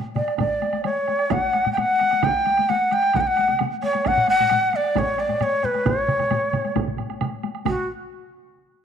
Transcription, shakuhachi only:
0, 0, Header, 1, 2, 480
1, 0, Start_track
1, 0, Tempo, 458015
1, 411, Time_signature, 4, 2, 24, 8
1, 4727, Tempo, 448766
1, 9358, End_track
2, 0, Start_track
2, 0, Title_t, "Shakuhachi"
2, 0, Program_c, 0, 77
2, 169, Note_on_c, 0, 74, 64
2, 394, Note_off_c, 0, 74, 0
2, 399, Note_on_c, 0, 74, 70
2, 855, Note_off_c, 0, 74, 0
2, 888, Note_on_c, 0, 73, 72
2, 1380, Note_on_c, 0, 78, 80
2, 1396, Note_off_c, 0, 73, 0
2, 1800, Note_off_c, 0, 78, 0
2, 1811, Note_on_c, 0, 79, 58
2, 1876, Note_on_c, 0, 78, 92
2, 1891, Note_off_c, 0, 79, 0
2, 2352, Note_on_c, 0, 79, 94
2, 2368, Note_off_c, 0, 78, 0
2, 2821, Note_on_c, 0, 78, 84
2, 2837, Note_off_c, 0, 79, 0
2, 3071, Note_on_c, 0, 79, 91
2, 3087, Note_off_c, 0, 78, 0
2, 3312, Note_on_c, 0, 78, 79
2, 3328, Note_off_c, 0, 79, 0
2, 3357, Note_on_c, 0, 79, 66
2, 3372, Note_off_c, 0, 78, 0
2, 3427, Note_on_c, 0, 78, 82
2, 3443, Note_off_c, 0, 79, 0
2, 3780, Note_off_c, 0, 78, 0
2, 4018, Note_on_c, 0, 73, 85
2, 4267, Note_on_c, 0, 78, 98
2, 4283, Note_off_c, 0, 73, 0
2, 4498, Note_off_c, 0, 78, 0
2, 4503, Note_on_c, 0, 78, 103
2, 4992, Note_on_c, 0, 74, 88
2, 5008, Note_off_c, 0, 78, 0
2, 5233, Note_on_c, 0, 73, 92
2, 5250, Note_off_c, 0, 74, 0
2, 5463, Note_on_c, 0, 74, 83
2, 5479, Note_off_c, 0, 73, 0
2, 5709, Note_on_c, 0, 73, 85
2, 5725, Note_off_c, 0, 74, 0
2, 5942, Note_on_c, 0, 71, 82
2, 5958, Note_off_c, 0, 73, 0
2, 6179, Note_on_c, 0, 73, 87
2, 6195, Note_off_c, 0, 71, 0
2, 7140, Note_off_c, 0, 73, 0
2, 8108, Note_on_c, 0, 66, 73
2, 8325, Note_off_c, 0, 66, 0
2, 9358, End_track
0, 0, End_of_file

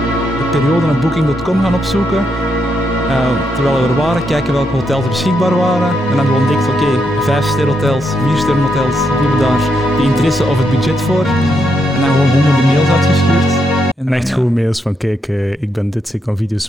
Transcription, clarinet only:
0, 0, Header, 1, 2, 480
1, 0, Start_track
1, 0, Key_signature, 5, "minor"
1, 0, Tempo, 817439
1, 895, Time_signature, 4, 2, 24, 8
1, 3290, Tempo, 807537
1, 8233, End_track
2, 0, Start_track
2, 0, Title_t, "Clarinet"
2, 0, Program_c, 0, 71
2, 0, Note_on_c, 0, 70, 65
2, 871, Note_off_c, 0, 70, 0
2, 894, Note_on_c, 0, 70, 72
2, 2627, Note_off_c, 0, 70, 0
2, 2815, Note_on_c, 0, 68, 74
2, 4708, Note_off_c, 0, 68, 0
2, 4736, Note_on_c, 0, 68, 73
2, 6543, Note_off_c, 0, 68, 0
2, 6644, Note_on_c, 0, 70, 83
2, 6739, Note_off_c, 0, 70, 0
2, 6887, Note_on_c, 0, 70, 67
2, 6983, Note_off_c, 0, 70, 0
2, 7127, Note_on_c, 0, 70, 73
2, 7222, Note_off_c, 0, 70, 0
2, 7363, Note_on_c, 0, 70, 74
2, 7458, Note_off_c, 0, 70, 0
2, 7612, Note_on_c, 0, 70, 82
2, 7707, Note_off_c, 0, 70, 0
2, 7855, Note_on_c, 0, 70, 78
2, 7950, Note_off_c, 0, 70, 0
2, 8100, Note_on_c, 0, 70, 80
2, 8196, Note_off_c, 0, 70, 0
2, 8233, End_track
0, 0, End_of_file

